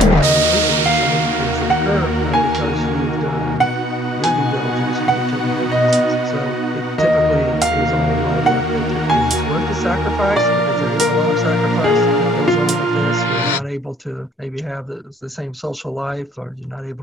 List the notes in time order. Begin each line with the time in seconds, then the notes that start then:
Already playing: D#1 D#3 A#3 A#4 D#5 G#5
0.01 closed hi-hat, high tom
0.12 mid tom
0.22 D#2 D#3 A#3 F#4 A#4 D#5, downlifter
0.86 F5, open hi-hat
1.70 F#5
2.33 G#5
2.55 open hi-hat
3.60 B2 B3 D#4 F#4 F#5
4.24 G#5, open hi-hat
5.08 F#5
5.71 D#5
5.93 open hi-hat
6.98 D#2 D#3 A#3 F#4 A#4 D#5
7.62 F5, open hi-hat
8.46 F#5
9.10 G#5
9.31 open hi-hat
10.36 A#2 F3 D4 D5 F5
11.00 A#4, open hi-hat
11.84 G#4
12.48 F4
12.69 open hi-hat
12.90 reverse cymbal